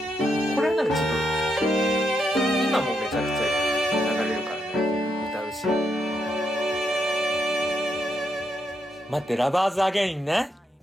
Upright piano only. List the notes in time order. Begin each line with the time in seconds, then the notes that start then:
0.19 D3 A3 D4
0.89 D#2
1.61 G3 A#3 D#4
2.35 G3 A#3 C4
3.12 D2
3.92 F#3 A3 D4
4.74 F#3 A3 D4
5.64 F#3 A3
5.68 D4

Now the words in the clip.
これはなんかちょっと、今もめちゃくちゃ流れるからね。歌うし。待って、 Lovers Again ね。